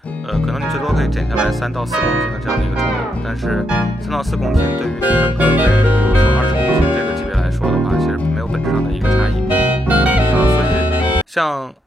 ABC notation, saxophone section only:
X:1
M:4/4
L:1/8
Q:"Swing" 1/4=214
K:Ebmix
V:1 name="Saxophone section"
z8 | z8 | z8 | z8 |
[G,DFB]2 z [B,FGc]2 z [B,FGd] [DGBe] | [B,E_Gc] [_G,CEB]2 [B,EGc]2 [B,EGc] [CGBe]2 | [B,FGd]4 z4 | z8 |
[B,E_Gc]2 z [CGBe]2 z [DGBf] [EBc_g] | [C^F=Ae] [CFA=d]2 [CFAe]2 [CFAe] [EAc^f]2 |]